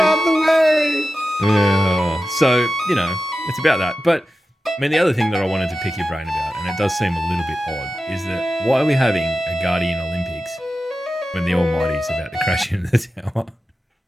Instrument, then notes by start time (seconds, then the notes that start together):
violin
Already playing: A4 C#6
0.35 D#6
0.63 E6
1.17 D#6
1.43 A4 C#6
1.49 D#6
1.57 C#6
1.98 B5
2.25 C#6
2.79 D#6
3.07 C#6
3.32 B5
3.59 C#6
4.66 E5
4.93 F#5
5.20 G#5
5.34 F#5
5.46 E5
5.73 F#5
5.99 G#5
6.26 A5
6.53 B5
6.69 F#5
6.83 G#5
7.11 A5
7.39 G#5
7.68 F#5
7.98 E4 E5
10.60 B4
10.91 C#5
11.06 D#5
11.22 C#5
11.51 B3
11.80 D#5
12.09 E5
12.35 F#5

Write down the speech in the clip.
out the way. Yeah. So, you know, it's about that. But I mean, the other thing that I wanted to pick your brain about, and it does seem a little bit odd, is that why are we having a Guardian Olympics when the Almighty is about to crash into the tower.